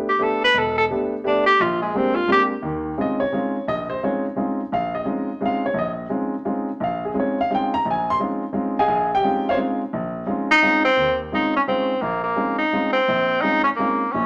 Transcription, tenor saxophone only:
0.09 0.24 G4 medium
0.23 0.42 A4 medium
0.44 0.60 B4 loud
0.58 0.77 A4 loud
0.78 0.85 A4 loud
1.27 1.45 D4 medium
1.46 1.63 G4 loud
1.61 1.81 F4 loud
1.82 1.98 G#3 medium
1.96 2.17 C4 medium
2.15 2.28 F4 loud
2.32 2.43 G4 loud
10.51 10.83 D#4 loud
10.85 11.17 C4 loud
11.34 11.54 D#4 loud
11.56 11.62 C#4 medium
11.68 12.03 C4 medium
12.01 12.23 A#3 medium
12.23 12.56 A#3 medium
12.58 12.91 D#4 medium
12.93 13.43 C4 loud
13.41 13.63 D#4 loud
13.64 13.70 C#4 medium
13.76 14.14 A#3 medium
14.12 14.25 C#4 medium

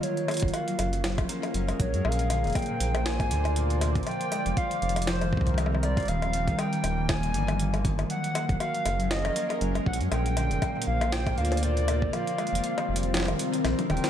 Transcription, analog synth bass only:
0.43 0.50 F#1 loud
0.79 1.24 F#1 medium
1.54 1.73 F#1 loud
1.80 1.95 A#1 medium
1.94 2.02 F#2 medium
2.05 2.46 A#1 loud
2.44 2.52 F1 loud
2.81 3.32 A#1 medium
3.31 4.01 D2 loud
4.46 4.54 F1 medium
4.82 5.34 F1 loud
5.33 6.03 C2 loud
6.08 6.49 D#1 medium
6.48 6.55 A#1 medium
6.84 7.36 D#1 medium
7.34 8.05 G1 loud
8.49 8.57 F#1 loud
8.86 9.31 F#1 medium
9.61 9.80 F#1 loud
9.86 10.02 A#1 loud
10.01 10.08 F#2 medium
10.12 10.52 A#1 loud
10.51 10.59 F1 loud
10.87 11.39 A#1 medium
11.38 12.08 D2 loud
12.53 12.61 F1 medium
12.89 13.34 F1 medium
13.65 13.75 A#1 medium
13.90 14.00 D#1 medium

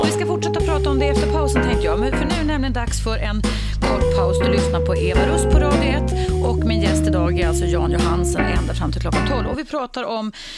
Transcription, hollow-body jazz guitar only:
1.56 1.72 F3 medium
1.56 1.72 B3 medium
1.56 1.73 D#4 medium
2.12 2.29 F3 medium
2.12 2.29 B3 medium
2.12 2.29 D#4 medium
3.83 4.00 F#3 medium
3.83 4.00 A#3 medium
3.83 4.00 C4 medium
4.41 4.57 F#3 medium
4.41 4.57 A#3 medium
4.41 4.57 C4 medium
5.16 5.70 F#3 medium
5.16 5.70 A#3 medium
5.16 5.71 C4 medium
5.73 6.06 F#3 medium
5.73 6.07 A#3 medium
5.73 6.07 C4 medium
8.38 8.54 G#3 medium
8.38 8.55 D4 medium
8.38 8.55 F#4 medium
9.15 9.56 G#3 soft
9.15 9.56 D4 medium
9.15 9.56 F#4 medium

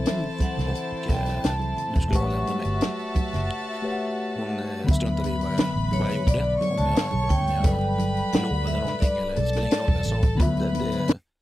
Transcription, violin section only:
0.00 2.09 E4 medium
0.00 2.09 C5 medium
0.00 2.09 A5 medium
2.12 4.85 F#4 medium
2.12 4.85 E5 medium
2.12 4.85 A5 medium
4.89 6.57 B4 medium
4.89 6.58 B5 loud
6.61 7.62 C#5 medium
6.61 7.63 C#6 loud
7.65 9.33 B4 medium
7.65 9.33 B5 loud
9.36 10.37 A4 medium
9.36 10.37 A5 loud
10.40 11.12 B4 loud
10.40 11.12 B5 loud

